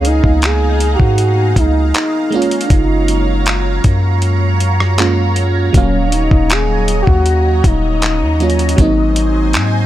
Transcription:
Already playing: C#2 A#3 B3 D#4 G#4 F5 A#5
0.05 D#4, closed hi-hat
0.24 C#2, kick
0.42 G#4, clap, closed hi-hat
0.80 closed hi-hat
0.95 F#4
1.00 G#2, kick
1.18 closed hi-hat
1.56 C#2 D#4, kick, closed hi-hat
1.94 D#4, clap, closed hi-hat
2.31 F#3 G#3 A#3 C#4 C#5, closed hi-hat
2.35 C#4 F4
2.42 closed hi-hat
2.51 closed hi-hat
2.61 D4, closed hi-hat
2.70 F#1 D#4, kick, closed hi-hat
3.08 closed hi-hat
3.46 clap, closed hi-hat
3.84 F#2, kick, closed hi-hat
4.22 closed hi-hat
4.60 closed hi-hat
4.80 cross-stick
4.98 G#3 A#3 C#4 F4, clap, closed hi-hat
5.36 closed hi-hat
5.73 D#1 F#3 A#3 C#4 D#5, kick, closed hi-hat
5.78 F5
6.07 D4
6.12 D#4, closed hi-hat
6.31 D#1, kick
6.50 G#4, clap, closed hi-hat
6.88 closed hi-hat
7.02 F#4
7.07 D#2, kick
7.26 closed hi-hat
7.64 D#1 D#4, kick, closed hi-hat
8.02 clap, closed hi-hat
8.21 D#2
8.40 F#3 A#3 C#4 F4, closed hi-hat
8.50 closed hi-hat
8.59 closed hi-hat
8.69 closed hi-hat
8.76 G#1 F#3 A#3 C4 D#4 C5 G#5, kick, closed hi-hat
8.81 D#4
9.16 closed hi-hat
9.53 G#2, clap, closed hi-hat

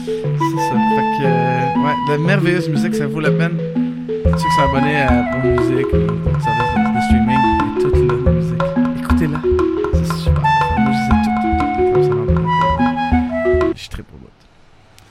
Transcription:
0.07 A4
0.24 D3
0.40 E4 B5
0.57 B4 A5
0.74 A3 A5
0.91 A4
1.24 E3 G#4 G#5
1.59 B4
1.75 B3 B5
2.09 A4
2.25 D3
2.41 E4
2.58 B4
2.75 A3
2.93 A4
3.25 E3 G#4
3.59 B4
3.75 B3
4.09 A4
4.25 E3, calabash thump
4.33 calabash click
4.41 B5
4.50 calabash click
4.59 C#5, calabash click
4.66 calabash thump, calabash click
4.75 B3 G#5, calabash click
4.83 calabash click
4.93 G#5
5.08 B3 F#5, calabash thump, calabash click
5.25 E5, calabash click
5.33 calabash click
5.41 F#4, calabash click
5.50 calabash thump
5.58 E4, calabash click
5.75 G#4, calabash click
5.84 calabash click
5.92 E3 G#4, calabash thump
6.09 calabash click
6.26 D3, calabash thump
6.34 calabash click
6.43 A5
6.52 calabash click
6.59 B4, calabash click
6.69 calabash thump, calabash click
6.76 A3 F#5, calabash click
6.86 calabash click
6.94 F#5
7.10 A3, calabash thump
7.27 A5, calabash click
7.36 calabash click
7.44 E4, calabash click
7.52 calabash thump
7.60 D4, calabash click
7.76 F#4, calabash click
7.85 calabash click
7.93 D3 F#4, calabash thump
8.10 calabash click
8.26 E3, calabash thump
8.52 calabash click
8.60 C#5, calabash click
8.69 calabash click
8.76 B3, calabash click
8.85 calabash click
9.10 B3, calabash thump, calabash click
9.27 calabash click
9.35 calabash click
9.44 F#4, calabash click
9.51 calabash thump
9.59 E4, calabash click
9.77 G#4, calabash click
9.84 calabash click
9.93 E3, calabash thump
10.10 calabash click
10.27 D3, calabash thump
10.36 calabash click
10.44 A5
10.61 B4, calabash click
10.69 calabash thump, calabash click
10.77 A3 F#5
10.86 calabash click
11.10 A3 G#5, calabash thump, calabash click
11.19 calabash click
11.27 F#5
11.37 calabash click
11.44 E4, calabash click
11.52 calabash thump
11.60 D4, calabash click
11.78 F#4, calabash thump
11.95 D3 F#4, calabash click
12.12 calabash click
12.28 E3, calabash thump
12.37 calabash click
12.45 B5
12.53 calabash click
12.61 C#5, calabash click
12.70 calabash thump, calabash click
12.78 B3 G#5, calabash click
12.86 calabash click
12.95 G#5
13.12 B3 F#5, calabash thump
13.29 E5, calabash click
13.45 F#4
13.53 calabash thump
13.61 E4, calabash click

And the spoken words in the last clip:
C'est ça. Fait que, euh, ouais, la merveilleuse musique, ça vaut la peine. Tous ceux qui sont abonnés à Apple Music ou d'autres services de, de streaming, est toute là, la musique. Écoutez-la. C'est super le fun. Moi, je les ai toutes, toutes, toutes les trames sonores de Doctor Who. Puis je suis très pour bout.